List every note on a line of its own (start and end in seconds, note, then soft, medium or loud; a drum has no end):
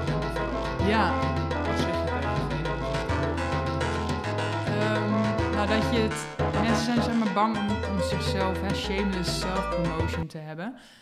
0.07 0.73 A1 loud
0.07 0.35 B2 medium
0.07 0.35 D3 medium
0.07 0.28 G#3 medium
0.07 0.19 B3 medium
0.07 0.19 B4 medium
0.07 0.19 B5 medium
0.07 cowbell medium
0.07 high conga medium
0.07 low timbale medium
0.07 short guiro medium
0.22 0.45 E4 medium
0.22 0.46 E5 medium
0.22 0.46 E6 medium
0.22 cowbell medium
0.22 low agogo medium
0.22 short guiro medium
0.36 0.51 C3 medium
0.36 0.52 E3 medium
0.36 0.44 G#3 loud
0.36 cowbell loud
0.36 high conga soft
0.36 low agogo loud
0.36 long guiro medium
0.51 1.05 C3 medium
0.51 0.94 E3 medium
0.51 0.78 A3 loud
0.51 0.74 C4 medium
0.51 0.74 C5 medium
0.51 0.75 C6 medium
0.51 high conga soft
0.65 cowbell medium
0.65 high conga medium
0.65 low timbale medium
0.65 low agogo medium
0.65 short guiro medium
0.79 1.19 E2 loud
0.79 1.03 E3 loud
0.79 0.93 B3 loud
0.79 1.03 E4 loud
0.79 1.03 E5 medium
0.79 high conga soft
0.79 low conga medium
0.79 low agogo loud
0.79 short guiro medium
0.94 1.08 E3 medium
0.94 1.08 A3 medium
0.94 1.08 C4 loud
0.94 cowbell loud
0.94 high conga soft
0.94 long guiro medium
1.08 1.49 E3 medium
1.08 1.49 A3 medium
1.08 1.31 C4 medium
1.08 1.49 C4 loud
1.08 1.31 C5 medium
1.08 1.32 C6 medium
1.08 high conga soft
1.08 low agogo medium
1.22 1.88 E2 loud
1.22 cowbell medium
1.22 high conga medium
1.22 low timbale medium
1.22 low agogo loud
1.22 short guiro medium
1.36 1.48 E4 medium
1.36 1.48 E5 medium
1.36 1.49 E6 medium
1.36 cowbell medium
1.36 high conga medium
1.36 short guiro medium
1.50 1.62 E3 medium
1.50 1.66 G#3 medium
1.50 1.66 B3 medium
1.50 1.66 D4 loud
1.50 1.62 E4 medium
1.50 1.62 E5 medium
1.50 cowbell loud
1.50 high conga soft
1.50 low agogo loud
1.50 long guiro medium
1.65 1.88 G#3 medium
1.65 2.09 G#3 medium
1.65 2.09 B3 medium
1.65 2.06 E4 loud
1.65 1.89 G#4 medium
1.65 1.89 G#5 medium
1.65 cowbell medium
1.65 high conga soft
1.79 cowbell medium
1.79 high conga loud
1.79 low timbale medium
1.79 low agogo medium
1.79 short guiro medium
1.93 2.34 E2 loud
1.93 2.17 B3 medium
1.93 2.17 B4 medium
1.93 2.17 B5 medium
1.93 cowbell medium
1.93 high conga soft
1.93 short guiro medium
2.07 2.23 D3 medium
2.07 2.22 G#3 medium
2.07 2.16 B3 loud
2.07 cowbell loud
2.07 high conga soft
2.07 low agogo loud
2.07 long guiro medium
2.22 2.63 B2 medium
2.22 2.63 D3 medium
2.22 2.50 G#3 loud
2.22 2.35 E4 medium
2.22 2.35 E5 medium
2.22 2.35 E6 medium
2.22 cowbell medium
2.22 high conga soft
2.22 low agogo medium
2.36 3.03 A1 loud
2.36 2.49 B3 medium
2.36 2.49 B4 medium
2.36 2.49 B5 medium
2.36 cowbell medium
2.36 high conga medium
2.36 low timbale medium
2.36 short guiro medium
2.51 2.75 E4 medium
2.51 2.75 E5 medium
2.51 2.75 E6 medium
2.51 cowbell medium
2.51 high conga medium
2.51 low agogo medium
2.51 short guiro medium
2.65 2.81 C3 medium
2.65 2.81 E3 medium
2.65 2.73 G#3 medium
2.65 cowbell loud
2.65 high conga soft
2.65 low agogo loud
2.65 long guiro medium
2.80 3.34 C3 medium
2.80 3.35 E3 medium
2.80 3.08 A3 medium
2.80 3.04 C4 medium
2.80 3.04 C5 medium
2.80 3.04 C6 medium
2.80 high conga soft
2.94 3.02 D3 medium
2.94 cowbell medium
2.94 high conga medium
2.94 low timbale medium
2.94 low agogo medium
2.94 short guiro medium
3.09 3.49 E2 loud
3.09 3.24 C3 medium
3.09 3.33 E3 medium
3.09 3.38 A3 medium
3.09 3.36 D4 loud
3.09 3.33 E4 medium
3.09 3.33 E5 medium
3.09 high conga soft
3.09 low conga medium
3.09 low agogo loud
3.09 short guiro medium
3.23 cowbell loud
3.23 high conga soft
3.23 long guiro medium
3.37 3.60 E3 medium
3.37 3.79 E3 medium
3.37 3.78 A3 medium
3.37 3.61 C4 medium
3.37 3.78 C4 loud
3.37 3.61 C5 medium
3.37 3.61 C6 medium
3.37 high conga soft
3.37 low agogo loud
3.52 4.18 E2 loud
3.52 cowbell medium
3.52 high conga medium
3.52 low timbale medium
3.52 low agogo loud
3.52 short guiro medium
3.66 3.78 E4 medium
3.66 3.78 E5 medium
3.66 3.78 E6 medium
3.66 cowbell medium
3.66 high conga medium
3.66 short guiro medium
3.80 4.24 B2 medium
3.80 4.03 D3 medium
3.80 4.24 D3 medium
3.80 3.92 E3 medium
3.80 4.22 G#3 medium
3.80 3.92 E4 medium
3.80 3.93 E5 medium
3.80 cowbell loud
3.80 high conga soft
3.80 low agogo loud
3.80 long guiro medium
3.95 4.19 G#3 medium
3.95 4.19 G#4 medium
3.95 4.19 G#5 medium
3.95 cowbell medium
3.95 high conga soft
4.09 cowbell medium
4.09 high conga loud
4.09 low timbale medium
4.09 low agogo medium
4.09 short guiro medium
4.23 4.64 G#2 loud
4.23 4.56 B2 medium
4.23 4.56 D3 medium
4.23 4.31 E3 medium
4.23 4.51 G#3 loud
4.23 4.47 B3 medium
4.23 4.47 B4 medium
4.23 4.48 B5 medium
4.23 cowbell medium
4.23 high conga soft
4.23 short guiro medium
4.38 4.61 E3 medium
4.38 cowbell loud
4.38 high conga soft
4.38 low agogo loud
4.38 long guiro medium
4.52 4.64 E4 medium
4.52 4.64 E5 medium
4.52 4.64 E6 medium
4.52 cowbell medium
4.52 high conga soft
4.52 low agogo medium
4.66 5.33 A2 loud
4.66 4.94 B2 medium
4.66 4.94 D3 medium
4.66 4.88 G#3 medium
4.66 4.79 B3 medium
4.66 4.79 B4 medium
4.66 4.79 B5 medium
4.66 cowbell medium
4.66 high conga medium
4.66 low timbale medium
4.66 short guiro medium
4.81 4.88 D3 medium
4.81 5.05 E4 medium
4.81 5.05 E5 medium
4.81 5.05 E6 medium
4.81 cowbell medium
4.81 low agogo medium
4.81 short guiro medium
4.95 5.10 C3 medium
4.95 5.10 E3 medium
4.95 5.10 G#3 medium
4.95 cowbell loud
4.95 high conga soft
4.95 low agogo loud
4.95 long guiro medium
5.09 5.64 C3 medium
5.09 5.54 E3 medium
5.09 5.37 A3 loud
5.09 5.33 C4 medium
5.09 5.33 C5 medium
5.09 5.33 C6 medium
5.09 high conga soft
5.24 5.32 D3 medium
5.24 cowbell medium
5.24 high conga medium
5.24 low timbale medium
5.24 low agogo medium
5.24 short guiro medium
5.38 5.79 E2 loud
5.38 5.54 C3 medium
5.38 5.62 E3 loud
5.38 5.53 B3 medium
5.38 5.62 E4 medium
5.38 5.62 E5 loud
5.38 high conga soft
5.38 low conga loud
5.38 low agogo loud
5.38 short guiro medium
5.52 5.67 E3 medium
5.52 5.68 A3 medium
5.52 5.60 C4 loud
5.52 cowbell loud
5.52 high conga soft
5.52 long guiro medium
5.67 5.90 E3 medium
5.67 6.08 E3 medium
5.67 6.08 A3 medium
5.67 5.91 C4 medium
5.67 6.08 C4 loud
5.67 5.91 C5 medium
5.67 5.91 C6 medium
5.67 high conga soft
5.67 low agogo medium
5.81 6.09 E2 loud
5.81 cowbell medium
5.81 high conga medium
5.81 low timbale medium
5.81 low agogo loud
5.81 short guiro medium
5.95 6.08 E4 medium
5.95 6.08 E5 medium
5.95 6.08 E6 medium
5.95 cowbell medium
5.95 high conga medium
5.95 short guiro medium
6.11 6.33 D3 loud
6.39 6.50 E2 loud
6.39 6.47 D3 medium
6.39 6.47 E3 loud
6.39 6.47 G#3 loud
6.39 6.48 B4 loud
6.39 6.48 D5 loud
6.39 6.48 E5 loud
6.39 cowbell loud
6.39 high conga loud
6.39 high timbale loud
6.39 long guiro loud
6.53 6.64 E2 loud
6.53 6.61 D3 loud
6.53 6.61 E3 medium
6.53 6.61 E3 loud
6.53 6.61 G#3 loud
6.53 6.63 B4 loud
6.53 6.63 D5 loud
6.53 6.63 E5 loud
6.53 cowbell medium
6.53 high conga loud
6.53 high timbale loud
6.53 long guiro loud
6.68 6.79 E2 loud
6.68 6.76 D3 loud
6.68 6.91 E3 medium
6.68 6.75 E3 loud
6.68 6.75 G#3 loud
6.68 6.77 B4 loud
6.68 6.77 D5 loud
6.68 6.77 E5 medium
6.68 cowbell loud
6.68 high conga loud
6.68 high timbale medium
6.68 long guiro loud
6.97 7.08 E2 loud
6.97 7.04 D3 medium
6.97 7.04 E3 medium
6.97 7.04 G#3 medium
6.97 7.06 B4 loud
6.97 7.06 D5 loud
6.97 7.06 E5 medium
6.97 cowbell loud
6.97 high conga loud
6.97 high timbale loud
6.97 long guiro loud
7.11 7.19 D3 medium
7.26 cowbell loud
7.26 high conga soft
7.26 low agogo loud
7.40 7.52 E4 medium
7.40 7.52 E5 medium
7.40 7.52 E6 medium
7.40 high conga soft
7.54 7.66 C4 medium
7.54 7.66 C5 medium
7.54 7.69 G5 medium
7.54 7.66 C6 medium
7.54 cowbell medium
7.54 high conga medium
7.54 low timbale medium
7.54 low agogo medium
7.68 8.09 E2 loud
7.68 7.92 A3 medium
7.68 7.92 A4 medium
7.68 7.83 E5 medium
7.68 7.92 A5 medium
7.68 high conga soft
7.68 low conga medium
7.68 low agogo loud
7.83 7.98 D5 medium
7.83 cowbell loud
7.83 high conga soft
7.97 8.09 C4 medium
7.97 8.09 C5 medium
7.97 8.12 C5 medium
7.97 8.10 C6 medium
7.97 high conga soft
7.97 low agogo medium
8.11 8.78 E2 medium
8.11 8.35 A3 medium
8.11 8.36 A4 medium
8.11 8.27 D5 medium
8.11 8.36 A5 medium
8.11 cowbell medium
8.11 high conga medium
8.11 low timbale medium
8.11 low agogo loud
8.26 8.83 B4 medium
8.26 cowbell medium
8.26 high conga medium
8.40 8.64 E3 medium
8.40 8.64 E4 medium
8.40 8.64 E5 medium
8.40 cowbell loud
8.40 low agogo loud
8.55 cowbell medium
8.55 high conga soft
8.69 8.81 B3 medium
8.69 8.81 B4 medium
8.69 8.81 B5 medium
8.69 cowbell medium
8.69 high conga loud
8.69 low timbale medium
8.69 low agogo medium
8.84 9.11 B1 loud
8.84 9.07 G#3 medium
8.84 9.08 G#4 medium
8.84 9.08 G#5 medium
8.84 cowbell medium
8.84 high conga soft
8.98 cowbell loud
8.98 high conga soft
8.98 low agogo loud
9.12 9.26 B1 medium
9.12 9.36 E4 medium
9.12 9.37 E5 medium
9.12 9.27 G#5 medium
9.12 9.37 E6 medium
9.12 cowbell medium
9.12 high conga soft
9.12 low agogo medium
9.27 9.94 A1 loud
9.27 9.42 E5 medium
9.27 cowbell medium
9.27 high conga medium
9.27 low timbale medium
9.41 9.65 A3 medium
9.41 9.65 A4 medium
9.41 9.56 D#5 medium
9.41 9.66 A5 medium
9.41 cowbell medium
9.41 low agogo medium
9.56 9.70 D5 medium
9.56 cowbell loud
9.56 high conga soft
9.56 low agogo loud
9.70 9.82 E4 medium
9.70 9.85 C5 medium
9.70 9.83 E5 medium
9.70 9.83 E6 medium
9.70 high conga soft
9.84 9.97 C4 medium
9.84 10.23 A4 medium
9.84 9.97 C5 medium
9.84 9.97 C6 medium
9.84 cowbell medium
9.84 high conga medium
9.84 low timbale medium
9.84 low agogo medium
9.99 10.23 E2 loud
9.99 10.23 A3 medium
9.99 10.23 A4 medium
9.99 10.23 A5 medium
9.99 high conga soft
9.99 low conga medium
9.99 low agogo loud
10.13 cowbell loud
10.13 high conga soft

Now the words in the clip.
drempel voor over moet ja. Wat zeg je tegen degene die zegt, ik durf het eigenlijk niet zo goed? Um, nou, dat je het... Mensen zijn zeg maar bang om, om zichzelf, hè, shameless self-promotion te hebben.